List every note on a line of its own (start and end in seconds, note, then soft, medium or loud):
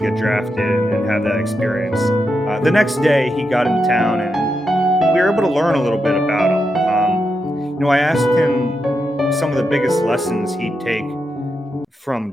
0.00 0.17 A2 soft
0.00 0.86 C#4 soft
0.00 0.57 A4 medium
0.24 0.50 B2 soft
0.57 0.83 A2 soft
0.57 0.91 B4 medium
0.90 1.18 G#2 soft
0.90 1.89 B3 soft
0.90 1.25 C#5 medium
1.24 1.51 A2 soft
1.24 1.54 D5 medium
1.58 1.85 B2 soft
1.58 1.88 C#5 medium
1.91 2.19 A2 soft
1.91 3.92 C#4 soft
1.91 2.21 B4 medium
2.26 2.54 C#3 soft
2.26 2.61 A4 medium
2.62 2.88 B2 soft
2.62 2.96 G#4 medium
2.96 3.23 C#3 soft
2.96 3.54 A4 medium
3.32 3.57 D3 soft
3.65 3.91 F#3 soft
3.65 3.93 F#5 medium
3.98 4.24 F3 soft
3.98 4.96 C#4 soft
3.98 4.27 F5 medium
4.33 4.59 D3 soft
4.33 4.62 G#5 medium
4.66 4.93 F#3 soft
4.66 4.95 F#5 medium
5.00 5.27 E3 soft
5.00 5.99 C#4 soft
5.00 5.69 E5 medium
5.36 5.62 D3 soft
5.69 5.96 C#3 soft
5.69 5.98 C#5 medium
6.03 6.31 D3 medium
6.03 8.08 D4 soft
6.03 6.33 D5 medium
6.39 6.66 F#3 soft
6.39 6.68 E5 medium
6.74 7.01 E3 soft
6.74 7.08 F#5 medium
7.08 7.35 F#3 medium
7.43 7.70 D3 soft
7.77 8.05 C#3 soft
8.13 8.40 B2 medium
8.13 9.14 D4 soft
8.13 8.73 B4 medium
8.49 8.76 C#3 soft
8.83 9.11 D3 soft
8.83 9.18 C#5 medium
9.18 9.46 C#3 soft
9.18 10.21 C#4 soft
9.18 9.48 D5 medium
9.52 9.81 D3 soft
9.52 9.71 C#5 medium
9.71 9.89 B4 medium
9.88 10.17 F3 soft
9.88 10.07 A4 medium
10.09 10.26 G#4 medium
10.24 10.54 F#3 soft
10.24 11.85 C#4 soft
10.24 11.85 F#4 medium
10.63 10.92 E3 soft
10.99 11.28 D3 soft
11.36 11.64 C#3 soft
11.72 11.85 D3 soft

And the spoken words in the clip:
get drafted and, and, have that experience. Uh, the next day, he got into town and, and, we were able to learn a little bit about him. Um, you know, I asked him some of the biggest lessons he'd take from